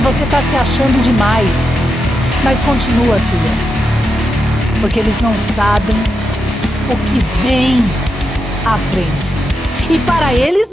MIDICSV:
0, 0, Header, 1, 5, 480
1, 0, Start_track
1, 0, Tempo, 574713
1, 259, Time_signature, 4, 2, 24, 8
1, 8743, End_track
2, 0, Start_track
2, 0, Title_t, "Overdriven electric guitar"
2, 0, Program_c, 0, 29
2, 0, Note_on_c, 0, 42, 80
2, 0, Note_on_c, 0, 49, 72
2, 0, Note_on_c, 0, 54, 81
2, 0, Note_on_c, 0, 57, 91
2, 0, Note_on_c, 0, 61, 79
2, 0, Note_on_c, 0, 66, 93
2, 239, Note_off_c, 0, 66, 0
2, 243, Note_off_c, 0, 61, 0
2, 245, Note_off_c, 0, 42, 0
2, 246, Note_off_c, 0, 57, 0
2, 248, Note_off_c, 0, 54, 0
2, 248, Note_on_c, 0, 40, 90
2, 250, Note_off_c, 0, 49, 0
2, 258, Note_on_c, 0, 47, 99
2, 260, Note_on_c, 0, 56, 100
2, 264, Note_on_c, 0, 52, 90
2, 264, Note_on_c, 0, 59, 94
2, 264, Note_on_c, 0, 64, 109
2, 958, Note_off_c, 0, 40, 0
2, 964, Note_off_c, 0, 47, 0
2, 965, Note_off_c, 0, 56, 0
2, 966, Note_off_c, 0, 52, 0
2, 966, Note_off_c, 0, 59, 0
2, 966, Note_off_c, 0, 64, 0
2, 982, Note_on_c, 0, 64, 89
2, 987, Note_on_c, 0, 59, 96
2, 990, Note_on_c, 0, 52, 75
2, 991, Note_on_c, 0, 56, 92
2, 995, Note_on_c, 0, 47, 78
2, 997, Note_on_c, 0, 40, 74
2, 1925, Note_off_c, 0, 64, 0
2, 1927, Note_off_c, 0, 40, 0
2, 1928, Note_off_c, 0, 59, 0
2, 1929, Note_off_c, 0, 52, 0
2, 1930, Note_off_c, 0, 56, 0
2, 1930, Note_on_c, 0, 38, 90
2, 1932, Note_off_c, 0, 47, 0
2, 1936, Note_on_c, 0, 45, 89
2, 1939, Note_on_c, 0, 50, 99
2, 1942, Note_on_c, 0, 54, 98
2, 1944, Note_on_c, 0, 66, 105
2, 2639, Note_off_c, 0, 38, 0
2, 2642, Note_off_c, 0, 45, 0
2, 2644, Note_off_c, 0, 50, 0
2, 2645, Note_off_c, 0, 54, 0
2, 2646, Note_off_c, 0, 66, 0
2, 2649, Note_on_c, 0, 38, 76
2, 2656, Note_on_c, 0, 45, 79
2, 2661, Note_on_c, 0, 54, 81
2, 2662, Note_on_c, 0, 50, 78
2, 2664, Note_on_c, 0, 66, 86
2, 3839, Note_off_c, 0, 38, 0
2, 3842, Note_off_c, 0, 45, 0
2, 3845, Note_off_c, 0, 50, 0
2, 3845, Note_off_c, 0, 54, 0
2, 3846, Note_off_c, 0, 66, 0
2, 4099, Note_on_c, 0, 37, 95
2, 4109, Note_on_c, 0, 44, 96
2, 4113, Note_on_c, 0, 49, 93
2, 4117, Note_on_c, 0, 64, 107
2, 4119, Note_on_c, 0, 56, 102
2, 4797, Note_off_c, 0, 64, 0
2, 4799, Note_off_c, 0, 56, 0
2, 4800, Note_off_c, 0, 49, 0
2, 4804, Note_off_c, 0, 37, 0
2, 4806, Note_off_c, 0, 44, 0
2, 4807, Note_on_c, 0, 64, 88
2, 4809, Note_on_c, 0, 56, 78
2, 4810, Note_on_c, 0, 49, 80
2, 4816, Note_on_c, 0, 44, 70
2, 4819, Note_on_c, 0, 37, 79
2, 5998, Note_off_c, 0, 64, 0
2, 5999, Note_off_c, 0, 56, 0
2, 6000, Note_off_c, 0, 37, 0
2, 6000, Note_off_c, 0, 49, 0
2, 6003, Note_off_c, 0, 44, 0
2, 6004, Note_on_c, 0, 42, 90
2, 6012, Note_on_c, 0, 49, 96
2, 6014, Note_on_c, 0, 54, 92
2, 6015, Note_on_c, 0, 57, 97
2, 6020, Note_on_c, 0, 61, 102
2, 6024, Note_on_c, 0, 66, 110
2, 6717, Note_off_c, 0, 42, 0
2, 6721, Note_off_c, 0, 49, 0
2, 6722, Note_off_c, 0, 54, 0
2, 6722, Note_off_c, 0, 57, 0
2, 6723, Note_off_c, 0, 61, 0
2, 6723, Note_off_c, 0, 66, 0
2, 6733, Note_on_c, 0, 61, 84
2, 6733, Note_on_c, 0, 66, 85
2, 6741, Note_on_c, 0, 57, 86
2, 6742, Note_on_c, 0, 54, 78
2, 6746, Note_on_c, 0, 49, 73
2, 6749, Note_on_c, 0, 42, 71
2, 7921, Note_off_c, 0, 61, 0
2, 7922, Note_off_c, 0, 66, 0
2, 7926, Note_off_c, 0, 54, 0
2, 7926, Note_off_c, 0, 57, 0
2, 7928, Note_off_c, 0, 49, 0
2, 7929, Note_off_c, 0, 42, 0
2, 7935, Note_on_c, 0, 47, 94
2, 7936, Note_on_c, 0, 40, 83
2, 7940, Note_on_c, 0, 52, 94
2, 7943, Note_on_c, 0, 56, 102
2, 7946, Note_on_c, 0, 59, 103
2, 7951, Note_on_c, 0, 64, 99
2, 8642, Note_off_c, 0, 47, 0
2, 8643, Note_off_c, 0, 40, 0
2, 8645, Note_off_c, 0, 52, 0
2, 8646, Note_off_c, 0, 56, 0
2, 8648, Note_off_c, 0, 59, 0
2, 8650, Note_off_c, 0, 64, 0
2, 8669, Note_on_c, 0, 64, 98
2, 8671, Note_on_c, 0, 59, 93
2, 8673, Note_on_c, 0, 56, 86
2, 8675, Note_on_c, 0, 52, 84
2, 8681, Note_on_c, 0, 40, 74
2, 8684, Note_on_c, 0, 47, 75
2, 8743, Note_off_c, 0, 40, 0
2, 8743, Note_off_c, 0, 47, 0
2, 8743, Note_off_c, 0, 52, 0
2, 8743, Note_off_c, 0, 56, 0
2, 8743, Note_off_c, 0, 59, 0
2, 8743, Note_off_c, 0, 64, 0
2, 8743, End_track
3, 0, Start_track
3, 0, Title_t, "Distorted electric guitar"
3, 0, Program_c, 1, 30
3, 22, Note_on_c, 1, 42, 70
3, 22, Note_on_c, 1, 49, 89
3, 130, Note_off_c, 1, 42, 0
3, 131, Note_off_c, 1, 49, 0
3, 140, Note_on_c, 1, 42, 78
3, 141, Note_on_c, 1, 49, 86
3, 249, Note_off_c, 1, 42, 0
3, 252, Note_on_c, 1, 40, 91
3, 255, Note_off_c, 1, 49, 0
3, 258, Note_on_c, 1, 47, 104
3, 268, Note_on_c, 1, 52, 105
3, 481, Note_off_c, 1, 40, 0
3, 484, Note_off_c, 1, 47, 0
3, 489, Note_off_c, 1, 52, 0
3, 499, Note_on_c, 1, 40, 80
3, 500, Note_on_c, 1, 47, 82
3, 613, Note_off_c, 1, 47, 0
3, 619, Note_off_c, 1, 40, 0
3, 623, Note_on_c, 1, 47, 82
3, 628, Note_on_c, 1, 40, 72
3, 729, Note_off_c, 1, 40, 0
3, 736, Note_off_c, 1, 47, 0
3, 739, Note_on_c, 1, 40, 90
3, 746, Note_on_c, 1, 47, 86
3, 955, Note_off_c, 1, 40, 0
3, 958, Note_off_c, 1, 47, 0
3, 987, Note_on_c, 1, 47, 88
3, 991, Note_on_c, 1, 40, 66
3, 1094, Note_off_c, 1, 47, 0
3, 1096, Note_off_c, 1, 40, 0
3, 1104, Note_on_c, 1, 47, 98
3, 1106, Note_on_c, 1, 40, 69
3, 1217, Note_off_c, 1, 40, 0
3, 1221, Note_off_c, 1, 47, 0
3, 1227, Note_on_c, 1, 40, 90
3, 1231, Note_on_c, 1, 47, 96
3, 1439, Note_off_c, 1, 40, 0
3, 1441, Note_off_c, 1, 47, 0
3, 1469, Note_on_c, 1, 47, 88
3, 1474, Note_on_c, 1, 40, 76
3, 1578, Note_off_c, 1, 47, 0
3, 1582, Note_off_c, 1, 40, 0
3, 1588, Note_on_c, 1, 47, 85
3, 1592, Note_on_c, 1, 40, 67
3, 1687, Note_off_c, 1, 40, 0
3, 1695, Note_off_c, 1, 47, 0
3, 1697, Note_on_c, 1, 40, 73
3, 1705, Note_on_c, 1, 47, 80
3, 1913, Note_off_c, 1, 40, 0
3, 1917, Note_off_c, 1, 47, 0
3, 1936, Note_on_c, 1, 38, 90
3, 1944, Note_on_c, 1, 45, 99
3, 1950, Note_on_c, 1, 50, 111
3, 2042, Note_off_c, 1, 38, 0
3, 2046, Note_off_c, 1, 45, 0
3, 2049, Note_off_c, 1, 50, 0
3, 2066, Note_on_c, 1, 45, 96
3, 2070, Note_on_c, 1, 38, 75
3, 2177, Note_off_c, 1, 38, 0
3, 2182, Note_off_c, 1, 45, 0
3, 2187, Note_on_c, 1, 38, 74
3, 2191, Note_on_c, 1, 45, 89
3, 2398, Note_off_c, 1, 38, 0
3, 2400, Note_off_c, 1, 45, 0
3, 2420, Note_on_c, 1, 45, 82
3, 2423, Note_on_c, 1, 38, 79
3, 2534, Note_off_c, 1, 45, 0
3, 2536, Note_off_c, 1, 38, 0
3, 2544, Note_on_c, 1, 45, 77
3, 2546, Note_on_c, 1, 38, 67
3, 2646, Note_off_c, 1, 38, 0
3, 2650, Note_off_c, 1, 45, 0
3, 2656, Note_on_c, 1, 38, 78
3, 2660, Note_on_c, 1, 45, 84
3, 2873, Note_off_c, 1, 38, 0
3, 2875, Note_off_c, 1, 45, 0
3, 2892, Note_on_c, 1, 45, 76
3, 2893, Note_on_c, 1, 38, 70
3, 3000, Note_off_c, 1, 45, 0
3, 3005, Note_off_c, 1, 38, 0
3, 3010, Note_on_c, 1, 45, 85
3, 3015, Note_on_c, 1, 38, 71
3, 3125, Note_off_c, 1, 38, 0
3, 3128, Note_off_c, 1, 45, 0
3, 3136, Note_on_c, 1, 38, 83
3, 3138, Note_on_c, 1, 45, 101
3, 3352, Note_off_c, 1, 38, 0
3, 3354, Note_off_c, 1, 45, 0
3, 3372, Note_on_c, 1, 45, 78
3, 3376, Note_on_c, 1, 38, 69
3, 3487, Note_off_c, 1, 45, 0
3, 3489, Note_off_c, 1, 38, 0
3, 3497, Note_on_c, 1, 45, 86
3, 3499, Note_on_c, 1, 38, 63
3, 3606, Note_off_c, 1, 38, 0
3, 3607, Note_off_c, 1, 45, 0
3, 3616, Note_on_c, 1, 38, 76
3, 3617, Note_on_c, 1, 45, 74
3, 3833, Note_off_c, 1, 38, 0
3, 3833, Note_off_c, 1, 45, 0
3, 3852, Note_on_c, 1, 45, 82
3, 3854, Note_on_c, 1, 38, 61
3, 3957, Note_off_c, 1, 45, 0
3, 3962, Note_off_c, 1, 38, 0
3, 3967, Note_on_c, 1, 45, 92
3, 3972, Note_on_c, 1, 38, 79
3, 4089, Note_off_c, 1, 38, 0
3, 4092, Note_off_c, 1, 45, 0
3, 4093, Note_on_c, 1, 37, 97
3, 4097, Note_on_c, 1, 44, 96
3, 4106, Note_on_c, 1, 49, 95
3, 4321, Note_off_c, 1, 37, 0
3, 4323, Note_off_c, 1, 44, 0
3, 4327, Note_off_c, 1, 49, 0
3, 4337, Note_on_c, 1, 44, 84
3, 4338, Note_on_c, 1, 37, 75
3, 4442, Note_off_c, 1, 44, 0
3, 4449, Note_off_c, 1, 37, 0
3, 4452, Note_on_c, 1, 44, 82
3, 4459, Note_on_c, 1, 37, 61
3, 4571, Note_off_c, 1, 37, 0
3, 4575, Note_off_c, 1, 44, 0
3, 4581, Note_on_c, 1, 37, 76
3, 4586, Note_on_c, 1, 44, 94
3, 4795, Note_off_c, 1, 37, 0
3, 4798, Note_off_c, 1, 44, 0
3, 4806, Note_on_c, 1, 44, 85
3, 4810, Note_on_c, 1, 37, 72
3, 4918, Note_off_c, 1, 44, 0
3, 4922, Note_off_c, 1, 37, 0
3, 4928, Note_on_c, 1, 44, 83
3, 4933, Note_on_c, 1, 37, 69
3, 5038, Note_off_c, 1, 37, 0
3, 5042, Note_off_c, 1, 44, 0
3, 5048, Note_on_c, 1, 37, 81
3, 5052, Note_on_c, 1, 44, 94
3, 5269, Note_off_c, 1, 37, 0
3, 5271, Note_off_c, 1, 44, 0
3, 5290, Note_on_c, 1, 37, 70
3, 5291, Note_on_c, 1, 44, 87
3, 5400, Note_off_c, 1, 44, 0
3, 5403, Note_off_c, 1, 37, 0
3, 5410, Note_on_c, 1, 44, 76
3, 5413, Note_on_c, 1, 37, 69
3, 5530, Note_off_c, 1, 37, 0
3, 5532, Note_off_c, 1, 44, 0
3, 5540, Note_on_c, 1, 37, 76
3, 5542, Note_on_c, 1, 44, 88
3, 5755, Note_off_c, 1, 37, 0
3, 5756, Note_off_c, 1, 44, 0
3, 5770, Note_on_c, 1, 44, 77
3, 5775, Note_on_c, 1, 37, 65
3, 5889, Note_off_c, 1, 44, 0
3, 5890, Note_off_c, 1, 37, 0
3, 5899, Note_on_c, 1, 44, 100
3, 5900, Note_on_c, 1, 37, 76
3, 6011, Note_off_c, 1, 37, 0
3, 6014, Note_on_c, 1, 42, 91
3, 6018, Note_off_c, 1, 44, 0
3, 6021, Note_on_c, 1, 49, 105
3, 6023, Note_on_c, 1, 54, 104
3, 6242, Note_off_c, 1, 42, 0
3, 6245, Note_off_c, 1, 49, 0
3, 6246, Note_off_c, 1, 54, 0
3, 6254, Note_on_c, 1, 42, 74
3, 6254, Note_on_c, 1, 49, 90
3, 6363, Note_off_c, 1, 49, 0
3, 6367, Note_off_c, 1, 42, 0
3, 6373, Note_on_c, 1, 49, 93
3, 6377, Note_on_c, 1, 42, 71
3, 6495, Note_off_c, 1, 42, 0
3, 6496, Note_off_c, 1, 49, 0
3, 6505, Note_on_c, 1, 42, 80
3, 6509, Note_on_c, 1, 49, 96
3, 6718, Note_off_c, 1, 42, 0
3, 6720, Note_off_c, 1, 49, 0
3, 6747, Note_on_c, 1, 49, 89
3, 6750, Note_on_c, 1, 42, 74
3, 6848, Note_off_c, 1, 49, 0
3, 6854, Note_off_c, 1, 42, 0
3, 6858, Note_on_c, 1, 49, 94
3, 6864, Note_on_c, 1, 42, 77
3, 6959, Note_off_c, 1, 42, 0
3, 6967, Note_off_c, 1, 49, 0
3, 6969, Note_on_c, 1, 42, 95
3, 6977, Note_on_c, 1, 49, 85
3, 7190, Note_off_c, 1, 42, 0
3, 7194, Note_off_c, 1, 49, 0
3, 7215, Note_on_c, 1, 42, 64
3, 7215, Note_on_c, 1, 49, 92
3, 7323, Note_off_c, 1, 49, 0
3, 7327, Note_off_c, 1, 42, 0
3, 7333, Note_on_c, 1, 49, 86
3, 7337, Note_on_c, 1, 42, 67
3, 7441, Note_off_c, 1, 42, 0
3, 7447, Note_off_c, 1, 49, 0
3, 7451, Note_on_c, 1, 42, 83
3, 7457, Note_on_c, 1, 49, 91
3, 7671, Note_off_c, 1, 42, 0
3, 7674, Note_off_c, 1, 49, 0
3, 7692, Note_on_c, 1, 49, 75
3, 7696, Note_on_c, 1, 42, 69
3, 7807, Note_off_c, 1, 49, 0
3, 7811, Note_off_c, 1, 42, 0
3, 7817, Note_on_c, 1, 49, 96
3, 7821, Note_on_c, 1, 42, 79
3, 7930, Note_off_c, 1, 42, 0
3, 7933, Note_on_c, 1, 40, 97
3, 7937, Note_off_c, 1, 49, 0
3, 7941, Note_on_c, 1, 47, 99
3, 7944, Note_on_c, 1, 52, 108
3, 8161, Note_off_c, 1, 40, 0
3, 8165, Note_off_c, 1, 47, 0
3, 8167, Note_off_c, 1, 52, 0
3, 8179, Note_on_c, 1, 47, 86
3, 8183, Note_on_c, 1, 40, 71
3, 8292, Note_off_c, 1, 47, 0
3, 8293, Note_off_c, 1, 40, 0
3, 8302, Note_on_c, 1, 47, 81
3, 8303, Note_on_c, 1, 40, 66
3, 8411, Note_off_c, 1, 40, 0
3, 8416, Note_off_c, 1, 47, 0
3, 8421, Note_on_c, 1, 40, 74
3, 8426, Note_on_c, 1, 47, 99
3, 8636, Note_off_c, 1, 40, 0
3, 8638, Note_off_c, 1, 47, 0
3, 8648, Note_on_c, 1, 47, 91
3, 8650, Note_on_c, 1, 40, 73
3, 8743, Note_off_c, 1, 40, 0
3, 8743, Note_off_c, 1, 47, 0
3, 8743, End_track
4, 0, Start_track
4, 0, Title_t, "Picked electric bass"
4, 0, Program_c, 2, 34
4, 16, Note_on_c, 2, 27, 84
4, 195, Note_off_c, 2, 27, 0
4, 249, Note_on_c, 2, 28, 96
4, 431, Note_off_c, 2, 28, 0
4, 480, Note_on_c, 2, 28, 91
4, 665, Note_off_c, 2, 28, 0
4, 742, Note_on_c, 2, 28, 92
4, 918, Note_off_c, 2, 28, 0
4, 975, Note_on_c, 2, 28, 91
4, 1154, Note_off_c, 2, 28, 0
4, 1227, Note_on_c, 2, 28, 98
4, 1580, Note_off_c, 2, 28, 0
4, 1708, Note_on_c, 2, 25, 98
4, 1882, Note_off_c, 2, 25, 0
4, 1943, Note_on_c, 2, 26, 92
4, 2119, Note_off_c, 2, 26, 0
4, 2177, Note_on_c, 2, 26, 96
4, 2356, Note_off_c, 2, 26, 0
4, 2418, Note_on_c, 2, 26, 89
4, 2596, Note_off_c, 2, 26, 0
4, 2651, Note_on_c, 2, 26, 86
4, 2831, Note_off_c, 2, 26, 0
4, 2899, Note_on_c, 2, 26, 89
4, 3076, Note_off_c, 2, 26, 0
4, 3147, Note_on_c, 2, 26, 89
4, 3322, Note_off_c, 2, 26, 0
4, 3384, Note_on_c, 2, 26, 93
4, 3559, Note_off_c, 2, 26, 0
4, 3623, Note_on_c, 2, 26, 88
4, 3799, Note_off_c, 2, 26, 0
4, 3860, Note_on_c, 2, 26, 90
4, 4037, Note_off_c, 2, 26, 0
4, 4103, Note_on_c, 2, 25, 96
4, 4279, Note_off_c, 2, 25, 0
4, 4340, Note_on_c, 2, 25, 78
4, 4517, Note_off_c, 2, 25, 0
4, 4580, Note_on_c, 2, 25, 87
4, 4757, Note_off_c, 2, 25, 0
4, 4814, Note_on_c, 2, 25, 95
4, 4993, Note_off_c, 2, 25, 0
4, 5058, Note_on_c, 2, 25, 94
4, 5414, Note_off_c, 2, 25, 0
4, 5535, Note_on_c, 2, 25, 88
4, 5714, Note_off_c, 2, 25, 0
4, 5772, Note_on_c, 2, 25, 87
4, 5952, Note_off_c, 2, 25, 0
4, 6023, Note_on_c, 2, 30, 106
4, 6199, Note_off_c, 2, 30, 0
4, 6260, Note_on_c, 2, 30, 93
4, 6437, Note_off_c, 2, 30, 0
4, 6495, Note_on_c, 2, 30, 89
4, 6674, Note_off_c, 2, 30, 0
4, 6735, Note_on_c, 2, 30, 87
4, 6914, Note_off_c, 2, 30, 0
4, 6975, Note_on_c, 2, 30, 91
4, 7154, Note_off_c, 2, 30, 0
4, 7207, Note_on_c, 2, 30, 96
4, 7389, Note_off_c, 2, 30, 0
4, 7454, Note_on_c, 2, 30, 101
4, 7633, Note_off_c, 2, 30, 0
4, 7694, Note_on_c, 2, 30, 81
4, 7873, Note_off_c, 2, 30, 0
4, 7935, Note_on_c, 2, 28, 97
4, 8114, Note_off_c, 2, 28, 0
4, 8176, Note_on_c, 2, 28, 94
4, 8355, Note_off_c, 2, 28, 0
4, 8413, Note_on_c, 2, 28, 104
4, 8593, Note_off_c, 2, 28, 0
4, 8655, Note_on_c, 2, 28, 90
4, 8743, Note_off_c, 2, 28, 0
4, 8743, End_track
5, 0, Start_track
5, 0, Title_t, "Drums"
5, 4098, Note_on_c, 9, 49, 109
5, 4100, Note_on_c, 9, 36, 115
5, 4182, Note_off_c, 9, 49, 0
5, 4184, Note_off_c, 9, 36, 0
5, 4221, Note_on_c, 9, 36, 82
5, 4305, Note_off_c, 9, 36, 0
5, 4335, Note_on_c, 9, 51, 80
5, 4339, Note_on_c, 9, 36, 82
5, 4418, Note_off_c, 9, 51, 0
5, 4423, Note_off_c, 9, 36, 0
5, 4578, Note_on_c, 9, 51, 99
5, 4588, Note_on_c, 9, 38, 123
5, 4661, Note_off_c, 9, 51, 0
5, 4672, Note_off_c, 9, 38, 0
5, 4817, Note_on_c, 9, 51, 68
5, 4819, Note_on_c, 9, 36, 84
5, 4901, Note_off_c, 9, 51, 0
5, 4902, Note_off_c, 9, 36, 0
5, 4938, Note_on_c, 9, 36, 84
5, 5021, Note_off_c, 9, 36, 0
5, 5055, Note_on_c, 9, 51, 98
5, 5057, Note_on_c, 9, 36, 96
5, 5138, Note_off_c, 9, 51, 0
5, 5141, Note_off_c, 9, 36, 0
5, 5300, Note_on_c, 9, 51, 76
5, 5384, Note_off_c, 9, 51, 0
5, 5536, Note_on_c, 9, 51, 112
5, 5546, Note_on_c, 9, 38, 125
5, 5619, Note_off_c, 9, 51, 0
5, 5629, Note_off_c, 9, 38, 0
5, 5778, Note_on_c, 9, 51, 75
5, 5861, Note_off_c, 9, 51, 0
5, 6019, Note_on_c, 9, 51, 105
5, 6020, Note_on_c, 9, 36, 118
5, 6103, Note_off_c, 9, 36, 0
5, 6103, Note_off_c, 9, 51, 0
5, 6140, Note_on_c, 9, 36, 82
5, 6223, Note_off_c, 9, 36, 0
5, 6256, Note_on_c, 9, 51, 78
5, 6258, Note_on_c, 9, 36, 88
5, 6339, Note_off_c, 9, 51, 0
5, 6342, Note_off_c, 9, 36, 0
5, 6496, Note_on_c, 9, 51, 113
5, 6506, Note_on_c, 9, 38, 122
5, 6579, Note_off_c, 9, 51, 0
5, 6589, Note_off_c, 9, 38, 0
5, 6737, Note_on_c, 9, 36, 83
5, 6738, Note_on_c, 9, 51, 73
5, 6820, Note_off_c, 9, 36, 0
5, 6821, Note_off_c, 9, 51, 0
5, 6857, Note_on_c, 9, 36, 85
5, 6941, Note_off_c, 9, 36, 0
5, 6975, Note_on_c, 9, 51, 111
5, 6977, Note_on_c, 9, 36, 103
5, 7058, Note_off_c, 9, 51, 0
5, 7060, Note_off_c, 9, 36, 0
5, 7217, Note_on_c, 9, 51, 84
5, 7300, Note_off_c, 9, 51, 0
5, 7452, Note_on_c, 9, 51, 120
5, 7462, Note_on_c, 9, 38, 127
5, 7535, Note_off_c, 9, 51, 0
5, 7545, Note_off_c, 9, 38, 0
5, 7693, Note_on_c, 9, 51, 86
5, 7777, Note_off_c, 9, 51, 0
5, 7933, Note_on_c, 9, 51, 115
5, 7937, Note_on_c, 9, 36, 120
5, 8016, Note_off_c, 9, 51, 0
5, 8020, Note_off_c, 9, 36, 0
5, 8058, Note_on_c, 9, 36, 81
5, 8141, Note_off_c, 9, 36, 0
5, 8176, Note_on_c, 9, 51, 80
5, 8178, Note_on_c, 9, 36, 91
5, 8259, Note_off_c, 9, 51, 0
5, 8262, Note_off_c, 9, 36, 0
5, 8414, Note_on_c, 9, 51, 112
5, 8424, Note_on_c, 9, 38, 124
5, 8497, Note_off_c, 9, 51, 0
5, 8507, Note_off_c, 9, 38, 0
5, 8654, Note_on_c, 9, 51, 74
5, 8658, Note_on_c, 9, 36, 85
5, 8737, Note_off_c, 9, 51, 0
5, 8741, Note_off_c, 9, 36, 0
5, 8743, End_track
0, 0, End_of_file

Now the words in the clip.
você está se achando demais. Mas continua, filha. Porque eles não sabem o que vem à frente. E para eles